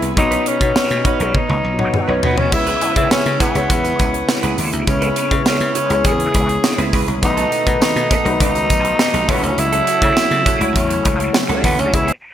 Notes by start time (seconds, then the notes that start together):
Already playing: B3 E4 G#4 E5
0.02 C2, muted clean electric guitar stroke, closed hi-hat
0.16 B1 B2 B3 D#4 F#4 C#5, muted clean electric guitar stroke, kick, closed hi-hat
0.31 C#4 D#4 B4, closed hi-hat
0.45 C#4 D#4 B4, closed hi-hat
0.60 B2 B3 D#4 F#4 C#5, muted clean electric guitar stroke, kick, closed hi-hat
0.76 muted slap bass stroke, snare
0.90 B2, muted clean electric guitar stroke, closed hi-hat
1.04 B3 C#4 D#4 F#4 B4 C#5, kick, closed hi-hat
1.20 B1, muted clean electric guitar stroke, closed hi-hat
1.34 D#4, muted clean electric guitar stroke, kick, high tom
1.49 C#2, muted clean electric guitar stroke, high tom
1.64 B1
1.78 B1 B3 D#4 F#4 C#5, muted clean electric guitar stroke, mid tom
1.93 muted clean electric guitar stroke, muted slap bass stroke, mid tom
2.08 B1 B3 C#4 D#4 F#4 B4 C#5
2.23 B2 B3 C#4 D#4 B4, floor tom
2.38 C#4, muted clean electric guitar stroke, floor tom
2.52 C#2 C#3 G#3 B3 E4 G#4 C#5, muted clean electric guitar stroke, kick, crash, tambourine
2.67 E4 G#4 B4, closed hi-hat, tambourine
2.81 E4 G#4 B4, closed hi-hat, tambourine
2.96 C#3 B3 E4 G#4 C#5, muted clean electric guitar stroke, kick, closed hi-hat
3.11 C#4, muted slap bass stroke, snare, tambourine
3.26 C#3, muted clean electric guitar stroke, closed hi-hat
3.40 B3 E4 G#4 B4, kick, closed hi-hat, tambourine
3.55 C#2 B3 E4 G#4 C#5, muted clean electric guitar stroke, closed hi-hat, tambourine
3.70 E2, muted clean electric guitar stroke, kick, closed hi-hat, tambourine
3.84 muted clean electric guitar stroke, closed hi-hat, tambourine
3.99 C#2, kick, closed hi-hat, tambourine
4.14 muted clean electric guitar stroke, closed hi-hat
4.28 muted clean electric guitar stroke, snare, tambourine
4.43 C#2 E4 G#4 B4, closed hi-hat
4.58 D#2, open hi-hat, tambourine
4.72 D2, muted clean electric guitar stroke, closed hi-hat
4.87 C#2 C#3 B3 C#4 E4 G#4 C#5, muted clean electric guitar stroke, kick, closed hi-hat, tambourine
5.02 E4 G#4 B4, closed hi-hat, tambourine
5.16 E4 G#4 B4, closed hi-hat, tambourine
5.31 C#3 B3 E4 G#4 C#5, muted clean electric guitar stroke, kick, closed hi-hat
5.46 C#4, muted slap bass stroke, snare, tambourine
5.60 C#3, muted clean electric guitar stroke, closed hi-hat
5.75 E4 G#4 B4, closed hi-hat, tambourine
5.90 C#2 B3 E4 G#4 C#5, muted clean electric guitar stroke, closed hi-hat, tambourine
6.04 E2 G#4, muted clean electric guitar stroke, kick, closed hi-hat, tambourine
6.19 muted clean electric guitar stroke, closed hi-hat
6.34 C#2, kick, closed hi-hat, tambourine
6.49 muted clean electric guitar stroke, closed hi-hat
6.64 muted clean electric guitar stroke, snare, tambourine
6.78 C#2 E4 G#4 B4, closed hi-hat
6.93 C#2 E4 G#4 B4, kick, open hi-hat, tambourine
7.07 C2, muted clean electric guitar stroke, closed hi-hat
7.22 B1 B2 D#3 A3 B3 D#4 F#4 B4, muted clean electric guitar stroke, kick, closed hi-hat, tambourine
7.37 B3 D#4 A4, closed hi-hat, tambourine
7.52 B3 D#4 A4, closed hi-hat, tambourine
7.66 B2 A3 D#4 F#4 B4, muted clean electric guitar stroke, kick, closed hi-hat, tambourine
7.81 D#4, muted slap bass stroke, snare, tambourine
7.96 B2, muted clean electric guitar stroke, closed hi-hat
8.11 B3 D#4 A4, kick, closed hi-hat, tambourine
8.25 B1 A3 D#4 F#4 B4, muted clean electric guitar stroke, closed hi-hat
8.40 C#2 D#4, muted clean electric guitar stroke, kick, closed hi-hat, tambourine
8.55 muted clean electric guitar stroke, closed hi-hat, tambourine
8.70 B1, kick, closed hi-hat, tambourine
8.85 muted clean electric guitar stroke, closed hi-hat
8.99 muted clean electric guitar stroke, snare, tambourine
9.14 B1 B3 D#4 A4, closed hi-hat
9.28 C#2 C#3 F#3 A3 B3 C#4 E4 F#4 A4 C#5, kick, open hi-hat, tambourine
9.43 D2 C#4, muted clean electric guitar stroke, closed hi-hat
9.58 C#2 E4, muted clean electric guitar stroke, closed hi-hat, tambourine
9.72 C#4 F#4 A4, closed hi-hat
9.87 C#4 F#4 A4, closed hi-hat, tambourine
10.02 C#3 A3 E4 F#4 C#5, muted clean electric guitar stroke, kick, closed hi-hat
10.17 muted slap bass stroke, snare, tambourine
10.31 C#3, muted clean electric guitar stroke, closed hi-hat
10.46 C#4 F#4 A4, kick, closed hi-hat, tambourine
10.61 C#2 A3 E4 F#4 C#5, muted clean electric guitar stroke, closed hi-hat
10.76 E2 C#4, muted clean electric guitar stroke, kick, closed hi-hat, tambourine
10.90 muted clean electric guitar stroke, closed hi-hat, tambourine
11.05 C#2, kick, closed hi-hat, tambourine
11.20 muted clean electric guitar stroke, closed hi-hat
11.34 muted clean electric guitar stroke, snare, tambourine
11.49 C#2 C#4 F#4 A4, closed hi-hat
11.64 D#2 B3 C#4 F#4 A4, kick, open hi-hat, tambourine
11.78 D2 C#4, muted clean electric guitar stroke, closed hi-hat
11.93 C#2 C#3 G#3 B3 E4 G#4 C#5, muted clean electric guitar stroke, kick, closed hi-hat, tambourine
12.08 B3 E4 G#4, closed hi-hat, tambourine